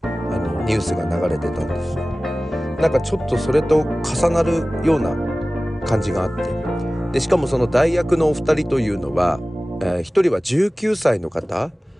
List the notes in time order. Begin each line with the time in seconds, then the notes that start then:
0.03 A#1 A#2 A3 A#3 C4 D4 F4 A4 A#4 D5
0.17 D4 F4 A4
0.30 A#3 F4 A4 D5
0.45 D2 G4
0.58 A#3 D4 F4 A4 F5
0.86 F2 A#3 D4 F4 G4 A4 F5
1.00 D4 F4 A4
1.13 A#3 F4 A4 C5
1.28 D2 A#4
1.41 A#3 D4 F4 A4 D5
1.55 E1
1.69 F1 A3 C4 F4 A4 D#5
1.96 C4 F4 A4 D#5
2.11 C2
2.23 C4 F4 A4 D#5
2.36 G3 A3 D#4
2.51 D#2 C4 F4 A4 D5
2.78 D2 C4 F4 A4 D#5
2.93 G1 F5 A5
3.20 F#1 D5 F5
3.33 G1 G2 A3 A#3 D4 F4 G4 A#4 D5
3.47 D4 F4 A4
3.61 A#3 F4 G4 A#4
3.74 A#1 G4
3.87 A#3 F4 G4 A4 D5
4.11 G#4
4.15 F1 G3 A3 C4 D#4 F4 A4 C5
4.44 A3 D#4 F4 C5
4.57 G1 D#4 A4 C5
4.72 A3 D#4 F4 G4
4.98 F1 F3 A#3 D4 F4 A#4 D5
5.25 A#3 D4 F4 A#4 C5 D5
5.41 G1
5.54 A#3 D4 F4 D5
5.67 A#4
5.81 F1 F3 A3 C4 F4 A4 C5
6.09 A3 C4 F4 C5
6.24 A#1
6.37 A3 C4 F4 C5
6.50 A1
6.63 A#1 F3 A#3 D4 F4 A4
6.67 F4 A#4